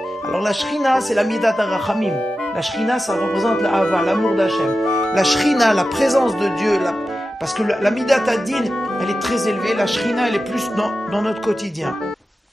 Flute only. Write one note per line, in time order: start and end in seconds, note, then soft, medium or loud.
0.04 0.23 C6 medium
0.22 0.34 D6 medium
0.32 0.51 C6 medium
0.49 0.57 B5 medium
0.58 0.75 A5 medium
0.76 0.95 C6 medium
0.94 1.03 B5 medium
1.04 1.10 A5 medium
1.20 1.31 G5 medium
1.29 1.47 B5 medium
1.49 1.70 C6 medium
1.68 1.87 B5 medium
1.85 2.03 A5 medium
2.03 2.37 G5 medium
2.38 2.49 C6 medium
2.48 2.63 B5 medium
2.63 2.73 A5 medium
2.71 3.07 G5 medium
3.07 3.16 D6 loud
3.16 3.36 C#6 medium
3.35 3.44 B5 medium
3.43 3.59 D6 medium
3.60 3.66 F#6 medium
3.80 3.96 E6 loud
3.97 4.03 D6 loud
4.13 4.17 C#6 loud
4.24 4.30 B5 medium
4.42 4.46 A5 medium
4.49 4.66 C#6 medium
4.66 4.72 E6 loud
4.84 5.05 D6 loud
5.03 5.23 E6 loud
5.21 5.32 D6 loud
5.30 5.40 E6 medium
5.39 5.58 F#6 loud
5.56 5.66 D6 medium
5.67 5.87 C#6 medium
5.86 5.95 B5 medium
5.93 6.12 A5 medium
6.12 6.23 G5 medium
6.21 6.32 B5 medium
6.30 7.07 A5 medium
7.45 7.83 F#5 soft
7.82 8.18 E5 soft
8.16 8.52 D5 soft
8.53 8.90 G5 medium
8.89 9.25 F#5 medium
9.23 9.58 E5 medium
9.59 9.94 D5 medium
9.95 10.72 E5 medium
10.70 11.14 D5 soft
11.44 11.63 C#5 soft
11.82 11.88 D5 medium
12.00 12.06 D5 soft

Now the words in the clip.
Alors la shrina, c'est la midat arachamim. La shrina, ça représente la hava, l'amour d'Hachem. La shrina, la présence de Dieu, parce que la, midatadine, elle est très élevée. La shrina, elle est plus dans, notre quotidien.